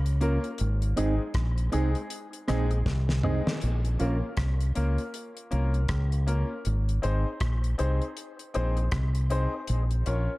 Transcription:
Already playing: C#2
0.06 closed hi-hat
0.21 A#3 C#4 F4 A#4, closed hi-hat
0.44 F4 A#4, closed hi-hat
0.58 G#1, closed hi-hat
0.82 closed hi-hat
0.96 G#1 G#3 C4 D#4 G#4, closed hi-hat
1.34 A#1, kick, cross-stick, closed hi-hat
1.58 closed hi-hat
1.72 C2 G#3 C4 D#4 G#4, closed hi-hat
1.95 closed hi-hat
2.10 closed hi-hat
2.33 closed hi-hat
2.48 A#1 G#3 C4 D#4 G#4, cross-stick, closed hi-hat
2.71 D#4 G#4, muted clean electric guitar stroke, closed hi-hat
2.86 C2, kick, snare
3.09 snare
3.23 G#3 C4 D#4 G#4, mid tom
3.47 D#4 G#4, snare
3.61 A#1, closed hi-hat
3.85 closed hi-hat
3.99 A#1 A#3 C#4 F4 A#4, closed hi-hat
4.37 C2, kick, cross-stick, closed hi-hat
4.61 closed hi-hat
4.75 C#2 A#3 C#4 F4 A#4, closed hi-hat
4.98 closed hi-hat
5.14 closed hi-hat
5.37 closed hi-hat
5.51 C2 A#3 C#4 F4 A#4, closed hi-hat
5.74 F4 A#4, closed hi-hat
5.88 C#2, kick, cross-stick, closed hi-hat
6.12 closed hi-hat
6.27 A#3 C#4 F4 A#4, closed hi-hat
6.50 F4 A#4
6.65 G#1, closed hi-hat
6.89 closed hi-hat
7.02 G#1 C4 D#4 G#4 C5, closed hi-hat
7.40 A#1, kick, cross-stick, closed hi-hat
7.64 closed hi-hat
7.78 C2 C4 D#4 G#4 C5, closed hi-hat
8.02 closed hi-hat
8.17 closed hi-hat
8.39 closed hi-hat
8.54 A#1 C4 D#4 G#4 C5, closed hi-hat
8.77 G#4 C5, closed hi-hat
8.92 C2, kick, cross-stick, closed hi-hat
9.15 closed hi-hat
9.30 C4 D#4 G#4 C5, closed hi-hat
9.54 G#4 C5
9.67 A#1, closed hi-hat
9.91 closed hi-hat
10.06 A#1 C#4 F4 A#4 C#5, closed hi-hat

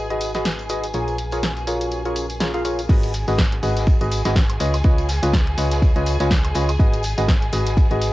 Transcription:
Already playing: G#1 F#4 G#4 B4 G#5
0.10 F#4 G#4 B4 D#5, closed hi-hat
0.21 closed hi-hat, tambourine
0.34 F#4 G#4 B4 D#5, snare, closed hi-hat, tambourine
0.45 snare, closed hi-hat, tambourine
0.59 closed hi-hat, tambourine
0.69 F#4 G#4 B4 D#5, closed hi-hat, tambourine
0.84 closed hi-hat, tambourine
0.94 A#1 C#4 F4 G#4 A#4 C#5, closed hi-hat, tambourine
1.08 closed hi-hat, tambourine
1.19 A#4, closed hi-hat, tambourine
1.32 F4 G#4 A#4 C#5, closed hi-hat, tambourine
1.43 snare, closed hi-hat, tambourine
1.57 closed hi-hat, tambourine
1.67 F4 G#4 A#4 C#5, closed hi-hat, tambourine
1.81 closed hi-hat, tambourine
1.91 closed hi-hat, tambourine
2.05 F4 G#4 A#4 C#5, closed hi-hat, tambourine
2.16 closed hi-hat, tambourine
2.30 closed hi-hat, tambourine
2.41 F4 G#4 A#4 C#5, snare, closed hi-hat, tambourine
2.54 F4 G#4 A#4 F5, closed hi-hat, tambourine
2.65 F4 G#4 A#4 C#5, closed hi-hat, tambourine
2.79 closed hi-hat, tambourine
2.89 G#1 F#4 G#4 B4 D#5 G#5, kick, crash, ride, tambourine
3.03 closed hi-hat, ride, tambourine
3.14 open hi-hat, ride, tambourine
3.28 G#1 F#4 G#4 B4 D#5, closed hi-hat, tambourine
3.37 kick, snare, ride, tambourine
3.52 closed hi-hat, ride
3.62 G#1 F#4 G#4 B4 D#5, open hi-hat, ride, tambourine
3.76 snare, closed hi-hat, tambourine
3.86 kick, ride, tambourine
4.01 G#1 F#4 G#4 B4 D#5, closed hi-hat, tambourine
4.11 open hi-hat, ride, tambourine
4.25 G#1 F#4 G#4 B4 D#5, snare, closed hi-hat, tambourine
4.35 kick, snare, ride, tambourine
4.50 closed hi-hat, high woodblock
4.60 C#2 F4 B4 C#5 D#5, open hi-hat, ride, tambourine
4.74 closed hi-hat, tambourine, high woodblock
4.84 C#2 F4 B4 C#5 D#5, kick, ride, tambourine
4.98 closed hi-hat, tambourine
5.08 snare, open hi-hat, ride, tambourine
5.22 C#2 F4 B4 C#5 D#5, closed hi-hat, tambourine
5.33 kick, snare, ride, tambourine
5.47 closed hi-hat
5.57 C#2 F4 B4 C#5 D#5, open hi-hat, ride, tambourine
5.71 snare, closed hi-hat, tambourine
5.82 kick, ride, tambourine
5.96 C#2 F4 B4 C#5 D#5, closed hi-hat, tambourine
6.06 open hi-hat, ride, tambourine
6.20 C#2 F4 B4 C#5 D#5, closed hi-hat, tambourine
6.31 kick, snare, open hi-hat, ride, tambourine
6.45 closed hi-hat, high woodblock
6.55 C#2 F4 B4 C#5 D#5, open hi-hat, ride, tambourine
6.69 closed hi-hat, tambourine, high woodblock
6.80 G#1 F#4 G#4 B4 D#5, kick, ride, tambourine
6.92 closed hi-hat, ride, tambourine
7.03 open hi-hat, ride, tambourine
7.04 tambourine
7.18 G#1 F#4 G#4 B4 D#5, closed hi-hat, tambourine
7.28 kick, snare, ride, tambourine
7.42 closed hi-hat, ride
7.53 G#1 F#4 G#4 B4 D#5, open hi-hat, ride, tambourine
7.66 snare, closed hi-hat, tambourine
7.77 kick, ride, tambourine
7.91 G#1 F#4 G#4 B4 D#5, closed hi-hat, tambourine
8.01 open hi-hat, ride, tambourine

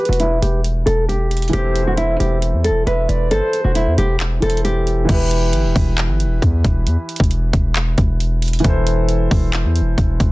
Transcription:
Already playing: E3 E4 G4 B4
0.05 E1 F#4, closed hi-hat
0.13 closed hi-hat
0.20 E4, closed hi-hat
0.42 E1 G4, closed hi-hat
0.64 closed hi-hat
0.86 E1 A4, closed hi-hat
1.09 G4, closed hi-hat
1.31 closed hi-hat
1.37 closed hi-hat
1.42 closed hi-hat
1.48 E3, closed hi-hat
1.52 E1 E4 G4 A4 C5, closed hi-hat
1.58 C4
1.76 closed hi-hat
1.87 F#4
1.97 E4, closed hi-hat
2.20 E1 G4, closed hi-hat
2.42 closed hi-hat
2.53 E2
2.64 A4, closed hi-hat
2.70 E1
2.87 E1 B4 E5, closed hi-hat
3.09 E1 D5, closed hi-hat
3.31 G1 A4 C5, closed hi-hat
3.53 closed hi-hat
3.64 E1 F#4
3.75 E4, closed hi-hat
3.87 E2
3.98 E1 G4, closed hi-hat
4.20 clap, closed hi-hat
4.40 E1 E3 E4 A4, closed hi-hat
4.44 C5
4.50 closed hi-hat
4.57 closed hi-hat
4.65 G4, closed hi-hat
4.87 closed hi-hat
5.05 E3 E4
5.09 E1 G4, kick, closed hi-hat, crash
5.13 B4
5.31 closed hi-hat
5.53 G1, closed hi-hat
5.64 E1
5.76 E1, kick, open hi-hat
5.98 clap, closed hi-hat
6.09 G1
6.20 closed hi-hat
6.26 E1
6.42 E2, kick, closed hi-hat
6.64 E1, kick, closed hi-hat
6.87 E2, closed hi-hat
7.09 closed hi-hat
7.16 E1, kick, closed hi-hat
7.24 closed hi-hat
7.31 closed hi-hat
7.53 E1, kick, closed hi-hat
7.75 clap, closed hi-hat
7.98 E1, kick, closed hi-hat
8.20 closed hi-hat
8.42 closed hi-hat, open hi-hat
8.48 closed hi-hat
8.53 closed hi-hat
8.59 E3 E4, closed hi-hat
8.64 E1 A4, kick, closed hi-hat
8.69 C5
8.87 closed hi-hat
9.09 closed hi-hat
9.31 E1, kick, open hi-hat
9.53 clap, closed hi-hat
9.64 E2
9.76 closed hi-hat
9.81 E1
9.98 E1, kick, closed hi-hat
10.20 E1, kick, closed hi-hat

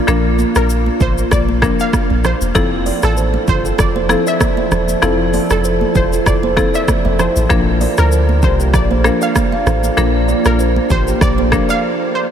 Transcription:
Already playing: A#3 D4 F4
0.07 A#1 F3 A#3 D4 A#4, cross-stick, low conga, shaker
0.39 high conga, shaker
0.55 A#1 A#4, cross-stick, shaker
0.70 shaker
0.86 high conga
1.00 A1 C5, kick, low conga, shaker
1.18 shaker
1.31 A#1 D5, kick, cross-stick, low conga, shaker
1.49 high conga
1.62 F3 A#3 D4 A#4, kick, cross-stick, high conga, shaker
1.80 F5, shaker
1.93 kick, cross-stick, high conga, shaker
2.10 A#1, high conga
2.24 C5, cross-stick, low conga, shaker
2.41 E1, high conga, shaker
2.55 F1 F3 C4 E4 F4 A4, kick, cross-stick, low conga, shaker
2.86 A#4 D5, open hi-hat, high conga, shaker
3.03 A1 A4, cross-stick, shaker
3.17 A4 C5, shaker
3.34 high conga
3.48 G1 F4 A4 C5, kick, low conga, shaker
3.65 F4 A4, shaker
3.78 F1 D5, kick, cross-stick, low conga, shaker
3.96 A4 C5, high conga
4.09 F3 C4 E4 A4, cross-stick, high conga, shaker
4.27 A#4 D5 E5, shaker
4.40 kick, cross-stick, high conga, shaker
4.57 C5 E5, high conga
4.72 E1 A4 C5, cross-stick, low conga, shaker
4.88 high conga, shaker
5.02 F1 F3 C4 E4 F4 A4, cross-stick, low conga, shaker
5.34 A#4 D5, open hi-hat, high conga, shaker
5.50 F1 A4, cross-stick, shaker
5.64 A4 C5, shaker
5.81 high conga
5.95 E1 F4 A4 C5, kick, low conga, shaker
6.12 F4 A4, shaker
6.26 F1 D5, kick, cross-stick, low conga, shaker
6.43 A4 C5, high conga
6.57 F3 C4 E4 A4, kick, cross-stick, high conga, shaker
6.74 A#4 D5 E5, shaker
6.88 kick, cross-stick, high conga, shaker
7.05 F1 C5 E5, high conga
7.19 A4 C5, cross-stick, low conga, shaker
7.36 A1, high conga, shaker
7.50 A#1 F3 A#3 D4 F4 A#4, kick, cross-stick, low conga, shaker
7.81 A#4 D5, open hi-hat, high conga, shaker
7.97 D2 A#4, cross-stick, shaker
8.12 F4 C5, shaker
8.29 high conga
8.42 C2 G4 A#4 C5, kick, low conga, shaker
8.60 G4 A#4, shaker
8.74 A#1 D5, kick, cross-stick, low conga, shaker
8.91 A4 C5, high conga
9.04 F3 A#3 D4 A#4, cross-stick, high conga, shaker
9.22 A#4 D5 F5, shaker
9.35 kick, cross-stick, high conga, shaker
9.52 D5 F5, high conga
9.66 A1 A4 C5, cross-stick, low conga, shaker
9.83 high conga, shaker
9.97 A#1 F3 A#3 D4 F4 A#4, cross-stick, low conga, shaker
10.28 A#4 D5, high conga, shaker
10.45 A#1 A#4, cross-stick, shaker
10.59 F4 C5, shaker
10.76 high conga
10.90 A1 G4 A#4 C5, kick, low conga, shaker
11.07 G4 A#4, shaker
11.21 A#1 D5, kick, cross-stick, low conga, shaker
11.38 A4 C5, high conga
11.52 F3 A#3 D4 A#4, kick, cross-stick, high conga, shaker
11.69 A#4 D5 F5, shaker
12.15 C5

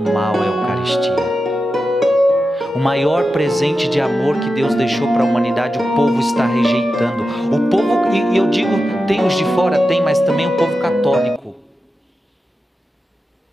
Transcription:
0.05 F#2 G#4
0.34 F#4
0.61 B2
0.89 C#4
1.18 A#4
1.46 F#4
1.74 B4
2.02 C#5
2.29 E3
2.60 A#4
2.87 C#4
3.17 G#4
3.45 F3 A4
3.75 D#4
4.04 G3 G4
4.33 A3 G4
4.63 A#2 F4
4.93 A#3 F4
5.21 C5
5.51 F4
5.79 A#3 A#4
6.07 A#4
6.36 A#3 C5
6.65 D5
6.93 A#2 C5
7.21 A#3
7.51 D4
7.78 F4
8.06 A#3
8.35 D4
8.62 A2 G4
8.89 G2
9.17 F#2 F#4
9.46 B3
9.75 C#5
10.02 C#4
10.29 B3 B4
10.58 B4
10.84 G#2
11.12 A#2 D#5

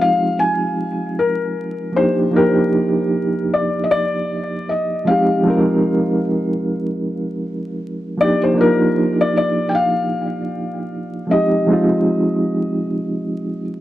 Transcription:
Already playing: F3 G#3 C4 D#4 F4 G4
0.01 F5
0.39 G#5
1.19 A#4
1.92 F3 A#3 D4
1.96 D#4 G4 C5
2.31 F3 A#3 D4
2.36 D#4 G4 A#4
3.54 D5
3.84 D#5
3.91 D5
4.69 D#5
5.05 F3 G#3 C4 F5
5.10 D#4 G4
5.44 F3 G#3 C4
5.48 D#4 A#4
8.17 F3 A#3 D4 D5
8.22 D#4 G4
8.43 C5
8.54 F3 A#3 D4
8.59 D#4 F4 A#4
9.21 D5
9.37 D5
9.69 G5
9.75 F5
11.27 F3 G#3 C4
11.31 D#4 G4 D#5
11.67 F3 G#3 C4
11.72 D#4 F4

